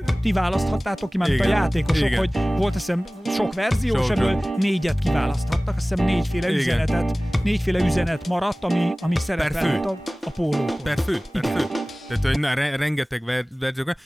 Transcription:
0.08 A#1, kick, cross-stick, closed hi-hat
0.35 closed hi-hat
0.53 F1 A#3 D4 G4, closed hi-hat
0.80 closed hi-hat
0.98 closed hi-hat
1.25 G1, closed hi-hat
1.43 A#1 A#3 D4 G4, closed hi-hat
1.72 closed hi-hat
1.89 A#1, kick, cross-stick, closed hi-hat
2.16 closed hi-hat
2.34 A1 A#3 D4 G4, closed hi-hat
2.62 closed hi-hat
2.80 closed hi-hat
3.08 closed hi-hat
3.25 A#3 D4 G4, closed hi-hat
3.53 closed hi-hat
3.71 G1, kick, cross-stick, closed hi-hat
3.98 closed hi-hat
4.16 F1 A#3 D4 G4, closed hi-hat
4.43 A#3 D4 G4, closed hi-hat
4.62 closed hi-hat
4.89 G1, closed hi-hat
5.06 A#1 A#3 D4 G4, closed hi-hat
5.34 closed hi-hat
5.52 A#1, kick, cross-stick, closed hi-hat
5.79 closed hi-hat
5.97 A1 A#3 D4 G4, closed hi-hat
6.25 closed hi-hat
6.42 closed hi-hat
6.70 G1, closed hi-hat
6.88 A1 A#3 D4 G4, closed hi-hat
7.15 closed hi-hat
7.33 A#1, kick, cross-stick, closed hi-hat
7.61 closed hi-hat
7.79 F1 A#3 D4 G4, closed hi-hat
8.07 closed hi-hat
8.25 closed hi-hat
8.52 closed hi-hat
8.69 A#3 D4 G4, closed hi-hat
8.98 closed hi-hat
9.16 kick, cross-stick, closed hi-hat
9.43 closed hi-hat
9.61 A#3 D4 G4, closed hi-hat
9.89 closed hi-hat
10.06 snare, closed hi-hat
10.23 snare
10.35 closed hi-hat
10.52 A#3 D4 G4, snare, closed hi-hat
10.69 snare
10.80 closed hi-hat
10.98 kick, snare, closed hi-hat
11.14 snare
11.25 closed hi-hat
11.43 A#3 D4 G4, snare, closed hi-hat
11.59 snare
11.70 A#3 D4 G4, closed hi-hat
11.75 snare
11.89 closed hi-hat, crash
12.16 G1, closed hi-hat
12.34 A#1 A#3

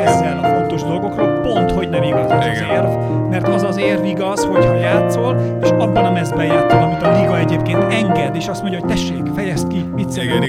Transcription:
0.06 F2 A#4 F5
0.43 D3 A4 F5
0.81 D4
1.19 D3 F4 D5
1.56 F2 A4 F5
1.94 C3 D#4 C5
2.12 G4 D#5
2.30 D#2 A#4 F5
2.69 A#2 G4 D#5
3.10 D#3
3.44 G3 F4 D5
3.82 D#4 C5
4.37 D4 A#4
4.55 A#2 F4 C5
4.84 D#5
4.91 F3 F4 D5
5.29 A#2
5.63 F3 D#4 C5
5.96 A#4 F5
6.32 D4 A#4
6.50 F4 D5
6.70 D#2 A#4 F5
7.04 A#2 G4 D#5
7.41 D#3
7.74 G3 F4 D5
8.09 A#4 F5
8.84 F2
9.19 D3
9.56 F2
9.93 C3
10.31 F3 A#3 F4 A#4

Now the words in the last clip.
ezzel a fontos dolgokról, pont, hogy nem igaz ez Igen. az érv, mert az az érv igaz, hogy ha játszol, és abban a mezben játszol, amit a liga egyébként enged, és azt mondja, hogy tessék, fejezd ki, mit Igen, szeretnél.